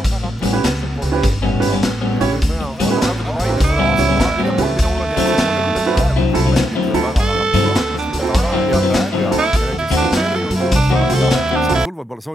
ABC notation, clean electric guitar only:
X:1
M:4/4
L:1/16
Q:"Swing" 1/4=101
K:D
V:1 name="Clean electric guitar"
z2 [A,,G,B,C] z6 [A,,G,B,C] z [A,,G,B,C] z [A,,G,B,C] z2 | z2 [A,,G,B,C] z6 [A,,G,B,C] z [A,,G,B,C] z [A,,G,B,C] z2 | z2 [D,F,=CE] z6 [D,F,CE] z [D,F,CE] z [D,F,CE] z2 | z2 [D,F,=CE] z6 [D,F,CE] z [D,F,CE] z [D,F,CE] z2 |
z2 [^D,A,^B,F] z6 [D,A,B,F] z [D,A,B,F] z [D,A,B,F] z2 |]